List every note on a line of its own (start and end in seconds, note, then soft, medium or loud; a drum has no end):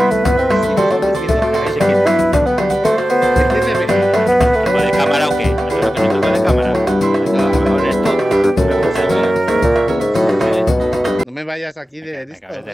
0.00 0.22 C3 medium
0.00 0.46 G3 medium
0.00 0.13 B3 medium
0.00 0.46 B3 medium
0.00 0.46 E4 medium
0.00 0.79 B4 loud
0.00 0.10 E5 medium
0.10 0.26 A3 medium
0.10 muted cavaquinho stroke soft
0.10 pandeiro medium
0.10 shaker medium
0.10 surdo soft
0.24 0.74 G2 medium
0.24 0.37 B3 medium
0.24 pandeiro medium
0.24 tamborim medium
0.24 shaker medium
0.24 surdo loud
0.37 0.52 C4 medium
0.37 0.49 B4 soft
0.37 0.49 C5 soft
0.37 0.49 E5 medium
0.37 pandeiro soft
0.37 shaker soft
0.50 0.66 G3 medium
0.50 0.79 A3 medium
0.50 0.66 B3 medium
0.50 0.62 E4 medium
0.50 0.66 E4 medium
0.50 0.62 B4 medium
0.50 0.62 C5 medium
0.50 0.61 E5 medium
0.50 pandeiro medium
0.50 tamborim medium
0.62 0.75 B4 medium
0.62 0.76 C5 medium
0.62 0.75 E5 medium
0.62 pandeiro medium
0.62 shaker medium
0.62 surdo soft
0.77 1.26 D3 medium
0.77 0.90 G3 loud
0.77 0.85 A3 medium
0.77 0.86 C4 medium
0.77 0.88 F#4 medium
0.77 0.86 F#4 medium
0.77 1.82 A4 loud
0.77 0.89 A4 medium
0.77 0.89 C5 medium
0.77 0.89 D5 medium
0.77 pandeiro medium
0.77 shaker medium
0.77 surdo medium
0.90 0.97 F#3 medium
0.90 1.38 A3 medium
0.90 1.38 C4 medium
0.90 1.38 F#4 medium
0.90 1.01 A4 soft
0.90 1.02 C5 soft
0.90 pandeiro soft
0.90 tamborim medium
0.90 shaker soft
1.02 1.14 G3 medium
1.02 muted cavaquinho stroke soft
1.02 pandeiro medium
1.02 surdo soft
1.14 1.41 A4 medium
1.14 1.40 C5 medium
1.14 1.40 D5 medium
1.14 pandeiro medium
1.14 shaker medium
1.14 surdo soft
1.29 1.78 A2 medium
1.29 1.65 A3 medium
1.29 pandeiro medium
1.29 shaker medium
1.29 surdo loud
1.41 1.76 A3 medium
1.41 1.76 C4 medium
1.41 1.76 F#4 medium
1.41 1.54 A4 soft
1.41 1.54 C5 medium
1.41 1.53 D5 medium
1.41 pandeiro soft
1.41 tamborim medium
1.41 shaker soft
1.54 1.66 F#4 medium
1.54 1.66 A4 medium
1.54 1.66 C5 medium
1.54 1.65 D5 medium
1.54 pandeiro medium
1.66 1.80 A4 soft
1.66 1.79 C5 medium
1.66 1.79 D5 medium
1.66 pandeiro medium
1.66 tamborim medium
1.66 shaker medium
1.66 surdo soft
1.80 2.29 G2 medium
1.80 2.02 F#3 medium
1.80 2.08 G3 loud
1.80 2.02 B3 medium
1.80 1.92 D4 medium
1.80 2.02 D4 medium
1.80 1.93 G4 medium
1.80 2.58 B4 medium
1.80 1.93 B4 medium
1.80 1.93 F#5 medium
1.80 pandeiro medium
1.80 tamborim medium
1.80 shaker medium
1.80 surdo medium
1.94 2.05 G4 soft
1.94 2.05 B4 soft
1.94 2.05 F#5 medium
1.94 pandeiro soft
1.94 shaker soft
2.06 2.54 F#3 medium
2.06 2.54 B3 medium
2.06 2.17 D4 medium
2.06 2.54 D4 medium
2.06 2.32 E4 loud
2.06 2.18 G4 medium
2.06 2.18 B4 medium
2.06 2.19 F#5 medium
2.06 pandeiro medium
2.06 tamborim medium
2.06 shaker medium
2.18 muted cavaquinho stroke soft
2.18 pandeiro medium
2.18 shaker medium
2.18 surdo soft
2.32 2.82 D3 medium
2.32 2.48 D4 loud
2.32 pandeiro medium
2.32 tamborim medium
2.32 shaker medium
2.32 surdo loud
2.45 2.61 B3 medium
2.45 2.57 G4 soft
2.45 2.58 B4 soft
2.45 2.57 F#5 soft
2.45 pandeiro soft
2.45 shaker soft
2.58 2.73 F#3 medium
2.58 2.84 G3 medium
2.58 2.73 B3 medium
2.58 2.70 D4 medium
2.58 2.74 D4 medium
2.58 2.70 G4 medium
2.58 2.70 B4 medium
2.58 2.69 F#5 medium
2.58 pandeiro medium
2.58 tamborim medium
2.70 2.84 G4 medium
2.70 2.83 B4 medium
2.70 2.83 F#5 medium
2.70 pandeiro medium
2.70 shaker medium
2.70 surdo soft
2.84 3.34 D3 medium
2.84 2.96 A3 loud
2.84 2.92 A3 medium
2.84 2.92 C4 medium
2.84 2.96 F#4 medium
2.84 2.92 F#4 medium
2.84 2.96 A4 medium
2.84 3.84 C5 loud
2.84 2.97 C5 medium
2.84 2.96 D5 medium
2.84 pandeiro medium
2.84 shaker medium
2.84 surdo medium
2.97 3.45 A3 medium
2.97 3.46 F#4 medium
2.97 3.09 A4 soft
2.97 3.09 C5 soft
2.97 3.09 D5 medium
2.97 pandeiro soft
2.97 tamborim medium
2.97 shaker soft
3.10 3.59 B3 loud
3.10 muted cavaquinho stroke soft
3.10 pandeiro medium
3.22 3.48 A4 medium
3.22 3.48 C5 medium
3.22 3.47 D5 medium
3.22 pandeiro medium
3.22 shaker medium
3.22 surdo soft
3.36 3.86 A2 medium
3.36 pandeiro medium
3.36 shaker medium
3.36 surdo loud
3.50 3.85 A3 medium
3.50 3.85 C4 medium
3.50 3.85 F#4 medium
3.50 3.62 A4 soft
3.50 3.62 C5 soft
3.50 3.61 D5 medium
3.50 pandeiro soft
3.50 tamborim medium
3.50 shaker soft
3.62 3.74 F#4 medium
3.62 3.74 A4 medium
3.62 3.74 C5 medium
3.62 3.73 D5 medium
3.62 pandeiro medium
3.62 shaker medium
3.74 3.88 A4 soft
3.74 3.87 C5 soft
3.74 3.87 D5 medium
3.74 pandeiro medium
3.74 tamborim medium
3.74 shaker medium
3.74 surdo soft
3.88 4.38 G2 medium
3.88 4.04 F#3 medium
3.88 4.17 G3 loud
3.88 4.04 B3 medium
3.88 4.00 D4 medium
3.88 4.04 D4 medium
3.88 4.00 G4 medium
3.88 5.40 B4 loud
3.88 4.01 B4 medium
3.88 4.00 F#5 medium
3.88 pandeiro medium
3.88 tamborim medium
3.88 shaker medium
3.88 surdo medium
4.01 4.12 G4 soft
4.01 4.13 B4 soft
4.01 4.13 F#5 soft
4.01 pandeiro soft
4.01 shaker soft
4.13 4.48 F#3 medium
4.13 4.28 A3 loud
4.13 4.48 B3 medium
4.13 4.24 D4 medium
4.13 4.48 D4 medium
4.13 4.24 G4 medium
4.13 4.25 B4 medium
4.13 4.25 F#5 medium
4.13 pandeiro medium
4.13 tamborim medium
4.25 4.57 B3 loud
4.25 muted cavaquinho stroke soft
4.25 pandeiro medium
4.25 shaker medium
4.25 surdo soft
4.41 4.90 D3 medium
4.41 pandeiro medium
4.41 tamborim medium
4.41 shaker medium
4.41 surdo loud
4.53 4.66 A3 medium
4.53 4.65 G4 soft
4.53 4.65 B4 soft
4.53 4.65 F#5 medium
4.53 pandeiro soft
4.53 shaker soft
4.65 4.88 F#3 medium
4.65 5.67 G3 medium
4.65 4.88 B3 medium
4.65 4.78 D4 medium
4.65 4.88 D4 medium
4.65 4.78 G4 medium
4.65 4.78 B4 medium
4.65 4.77 F#5 medium
4.65 pandeiro medium
4.65 tamborim medium
4.78 4.91 G4 medium
4.78 4.91 B4 medium
4.78 4.91 F#5 medium
4.78 pandeiro medium
4.78 shaker medium
4.78 surdo soft
4.93 5.42 G2 medium
4.93 5.00 F#3 medium
4.93 5.00 B3 medium
4.93 5.04 D4 medium
4.93 5.01 D4 medium
4.93 5.05 G4 medium
4.93 5.05 B4 medium
4.93 5.04 F#5 medium
4.93 pandeiro medium
4.93 shaker medium
4.93 surdo medium
5.05 5.54 B3 medium
5.05 5.54 D4 medium
5.05 5.17 G4 soft
5.05 5.18 B4 soft
5.05 5.17 F#5 soft
5.05 pandeiro soft
5.05 tamborim medium
5.05 shaker soft
5.18 muted cavaquinho stroke soft
5.18 pandeiro medium
5.30 5.57 G4 medium
5.30 5.56 B4 medium
5.30 5.56 F#5 medium
5.30 pandeiro medium
5.30 shaker medium
5.30 surdo soft
5.44 5.95 D3 medium
5.44 5.93 G4 medium
5.44 pandeiro medium
5.44 shaker medium
5.44 surdo loud
5.58 5.93 B3 medium
5.58 5.94 D4 medium
5.58 5.70 G4 soft
5.58 5.70 B4 soft
5.58 5.70 F#5 medium
5.58 pandeiro soft
5.58 tamborim medium
5.58 shaker soft
5.70 5.82 E2 medium
5.70 5.82 D4 medium
5.70 5.83 G4 medium
5.70 5.83 B4 medium
5.70 5.81 F#5 medium
5.70 pandeiro medium
5.70 shaker medium
5.82 5.89 A2 loud
5.82 5.96 G4 soft
5.82 5.96 B4 soft
5.82 5.95 F#5 soft
5.82 pandeiro medium
5.82 tamborim medium
5.82 shaker medium
5.82 surdo soft
5.97 6.47 G2 medium
5.97 6.13 A2 loud
5.97 6.12 F#3 medium
5.97 6.13 B3 medium
5.97 6.09 D4 medium
5.97 6.13 D4 medium
5.97 6.97 F#4 medium
5.97 6.09 G4 medium
5.97 6.09 B4 medium
5.97 6.10 F#5 medium
5.97 pandeiro medium
5.97 tamborim medium
5.97 shaker medium
5.97 surdo medium
6.10 6.24 G2 medium
6.10 6.21 G4 soft
6.10 6.22 B4 soft
6.10 6.22 F#5 soft
6.10 pandeiro soft
6.10 tamborim medium
6.10 shaker soft
6.22 6.51 A2 loud
6.22 6.47 F#3 medium
6.22 6.47 B3 medium
6.22 6.34 D4 medium
6.22 6.48 D4 medium
6.22 6.34 G4 medium
6.22 6.34 B4 medium
6.22 6.35 F#5 medium
6.22 pandeiro medium
6.22 tamborim medium
6.22 surdo soft
6.35 muted cavaquinho stroke soft
6.35 pandeiro medium
6.35 shaker medium
6.49 6.75 B2 loud
6.49 6.99 D3 medium
6.49 pandeiro medium
6.49 shaker medium
6.49 surdo loud
6.62 6.84 F#3 medium
6.62 6.85 B3 medium
6.62 6.85 D4 medium
6.62 6.74 G4 soft
6.62 6.74 B4 soft
6.62 6.74 F#5 soft
6.62 pandeiro soft
6.62 shaker soft
6.74 6.88 A2 medium
6.74 6.87 D4 soft
6.74 6.87 G4 medium
6.74 6.87 B4 medium
6.74 6.86 F#5 medium
6.74 pandeiro medium
6.74 tamborim medium
6.87 7.28 G2 medium
6.87 7.23 G3 medium
6.87 7.23 B3 medium
6.87 7.23 E4 medium
6.87 7.00 G4 medium
6.87 7.00 B4 medium
6.87 7.00 F#5 medium
6.87 pandeiro medium
6.87 tamborim medium
6.87 shaker medium
6.87 surdo soft
7.01 7.51 C3 medium
7.01 8.06 E4 medium
7.01 7.13 E4 medium
7.01 7.14 B4 medium
7.01 7.14 C5 medium
7.01 7.14 E5 medium
7.01 pandeiro medium
7.01 shaker medium
7.01 surdo medium
7.14 7.27 B4 soft
7.14 7.26 C5 soft
7.14 7.26 E5 medium
7.14 pandeiro soft
7.14 tamborim medium
7.14 shaker soft
7.26 7.39 F#2 medium
7.26 7.62 G3 medium
7.26 7.62 B3 medium
7.26 7.63 E4 medium
7.26 muted cavaquinho stroke soft
7.26 pandeiro medium
7.26 shaker medium
7.38 7.80 G2 medium
7.38 7.65 B4 medium
7.38 7.66 C5 medium
7.38 7.65 E5 medium
7.38 pandeiro medium
7.38 tamborim medium
7.38 shaker medium
7.38 surdo soft
7.53 8.03 G2 medium
7.53 pandeiro medium
7.53 shaker medium
7.53 surdo loud
7.66 7.88 G3 medium
7.66 7.89 B3 medium
7.66 7.89 E4 medium
7.66 7.79 B4 soft
7.66 7.78 C5 soft
7.66 7.79 E5 soft
7.66 pandeiro soft
7.66 tamborim medium
7.66 shaker soft
7.78 7.93 F#2 medium
7.78 7.91 E4 medium
7.78 7.91 B4 medium
7.78 7.91 C5 medium
7.78 7.90 E5 medium
7.78 pandeiro medium
7.78 surdo soft
7.91 8.21 E2 medium
7.91 8.27 B3 medium
7.91 8.27 D4 medium
7.91 8.28 G4 medium
7.91 8.04 B4 soft
7.91 8.04 C5 soft
7.91 8.04 E5 soft
7.91 pandeiro medium
7.91 shaker medium
7.91 surdo soft
8.04 8.55 E3 medium
8.04 8.17 D4 medium
8.04 8.58 G4 loud
8.04 8.17 G4 medium
8.04 8.18 B4 medium
8.04 8.17 E5 medium
8.04 pandeiro medium
8.04 tamborim medium
8.04 shaker medium
8.04 surdo medium
8.19 8.33 B2 medium
8.19 8.30 G4 soft
8.19 8.30 B4 soft
8.19 8.30 E5 soft
8.19 pandeiro soft
8.19 tamborim medium
8.19 shaker soft
8.30 8.43 G2 medium
8.30 8.42 D4 medium
8.30 8.43 G4 medium
8.30 8.43 B4 medium
8.30 8.43 E5 medium
8.30 pandeiro medium
8.30 tamborim medium
8.30 shaker medium
8.30 surdo soft
8.43 8.50 G2 medium
8.43 8.79 B3 medium
8.43 8.79 D4 medium
8.43 8.79 G4 medium
8.43 muted cavaquinho stroke soft
8.43 pandeiro medium
8.43 shaker medium
8.57 8.82 F#2 medium
8.57 9.07 B2 medium
8.57 9.12 A4 loud
8.57 pandeiro medium
8.57 shaker medium
8.57 surdo loud
8.71 8.82 G4 soft
8.71 8.83 B4 soft
8.71 8.83 E5 medium
8.71 pandeiro soft
8.71 shaker soft
8.83 8.90 E2 medium
8.83 9.05 B3 medium
8.83 8.95 D4 soft
8.83 9.06 D4 medium
8.83 8.96 G4 medium
8.83 9.06 G4 medium
8.83 8.96 B4 medium
8.83 8.95 E5 medium
8.83 pandeiro medium
8.83 tamborim medium
8.95 9.50 F#2 medium
8.95 9.09 G4 medium
8.95 9.09 B4 medium
8.95 9.08 E5 medium
8.95 pandeiro medium
8.95 tamborim medium
8.95 shaker medium
8.95 surdo soft
9.09 9.59 F#2 medium
9.09 9.34 E3 medium
9.09 9.34 A#3 medium
9.09 9.35 C#4 medium
9.09 9.22 F#4 medium
9.09 9.91 A#4 loud
9.09 9.22 A#4 medium
9.09 9.22 C#5 medium
9.09 9.22 E5 medium
9.09 pandeiro medium
9.09 shaker medium
9.09 surdo medium
9.23 9.35 A#4 soft
9.23 9.35 C#5 soft
9.23 9.35 E5 soft
9.23 pandeiro soft
9.23 tamborim medium
9.23 shaker soft
9.36 muted cavaquinho stroke soft
9.36 pandeiro medium
9.48 9.62 G#2 medium
9.48 9.83 E3 medium
9.48 9.84 A#3 medium
9.48 9.84 C#4 medium
9.48 9.74 A#4 soft
9.48 9.74 C#5 medium
9.48 9.73 E5 medium
9.48 pandeiro medium
9.48 tamborim medium
9.48 shaker medium
9.48 surdo soft
9.62 9.88 A#2 medium
9.62 10.12 C#3 medium
9.62 pandeiro medium
9.62 shaker medium
9.62 surdo loud
9.75 9.87 A#4 soft
9.75 9.88 C#5 soft
9.75 9.87 E5 medium
9.75 pandeiro soft
9.75 tamborim medium
9.75 shaker soft
9.87 10.01 E2 medium
9.87 10.03 E3 medium
9.87 10.03 A#3 medium
9.87 10.04 C#4 medium
9.87 10.00 F#4 medium
9.87 10.00 A#4 medium
9.87 10.00 C#5 medium
9.87 9.99 E5 medium
9.87 pandeiro medium
9.87 surdo soft
10.00 10.17 G#2 medium
10.00 10.14 A#4 soft
10.00 10.13 C#5 soft
10.00 10.13 E5 medium
10.00 pandeiro medium
10.00 shaker medium
10.00 surdo soft
10.14 10.31 A2 loud
10.14 10.64 B2 medium
10.14 10.36 F#3 medium
10.14 10.36 A3 medium
10.14 10.26 D#4 medium
10.14 10.37 D#4 medium
10.14 10.88 F#4 medium
10.14 10.26 A4 medium
10.14 10.27 B4 medium
10.14 10.26 D#5 medium
10.14 pandeiro medium
10.14 tamborim medium
10.14 shaker medium
10.14 surdo medium
10.27 10.43 G2 medium
10.27 10.38 A4 soft
10.27 10.39 B4 soft
10.27 10.39 D#5 soft
10.27 pandeiro soft
10.27 tamborim medium
10.27 shaker soft
10.39 10.71 A2 loud
10.39 10.65 F#3 medium
10.39 10.65 A3 medium
10.39 10.51 D#4 medium
10.39 10.65 D#4 medium
10.39 10.51 A4 medium
10.39 10.51 B4 medium
10.39 10.52 D#5 medium
10.39 pandeiro medium
10.39 tamborim medium
10.39 shaker medium
10.39 surdo soft
10.52 muted cavaquinho stroke soft
10.52 pandeiro medium
10.52 shaker medium
10.67 11.16 F#2 medium
10.67 10.94 B2 medium
10.67 pandeiro medium
10.67 shaker medium
10.67 surdo loud
10.80 11.02 F#3 medium
10.80 11.02 A3 medium
10.80 11.03 D#4 medium
10.80 10.91 A4 soft
10.80 10.92 B4 soft
10.80 10.92 D#5 medium
10.80 pandeiro soft
10.80 shaker soft
10.92 11.09 B2 medium
10.92 11.04 D#4 medium
10.92 11.05 A4 medium
10.92 11.04 B4 medium
10.92 11.03 D#5 medium
10.92 pandeiro medium
10.92 tamborim medium
10.92 shaker medium
11.04 11.23 G2 medium
11.04 11.23 B3 medium
11.04 11.23 D4 medium
11.04 11.23 G4 medium
11.04 11.18 A4 medium
11.04 11.18 B4 medium
11.04 11.17 D#5 medium
11.04 pandeiro medium
11.04 tamborim medium
11.04 shaker medium
11.04 surdo soft
11.19 11.23 E3 medium
11.19 11.23 D4 medium
11.19 11.23 E4 medium
11.19 11.23 G4 medium
11.19 11.23 B4 medium
11.19 pandeiro medium
11.19 shaker medium
11.19 surdo medium